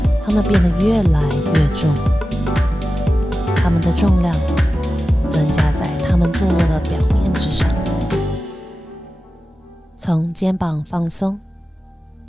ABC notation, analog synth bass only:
X:1
M:4/4
L:1/16
Q:"Swing 16ths" 1/4=119
K:Glyd
V:1 name="Analog synth bass" clef=bass
G,,, z G,,,3 G,,,3 G,,,3 G,,3 G,,,2- | G,,, z G,,,3 G,,,3 G,,,3 G,,3 D,,2- | D,, z D,,3 D,,3 D,,3 D,,,3 D,,2- | D,, z D,,3 D,,3 D,,3 D,,,3 A,,,2 |
G,,,2 z12 z2 |]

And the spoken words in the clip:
它们变得越来越重，它们的重量增加在它们坐落的表面之上。从肩膀放松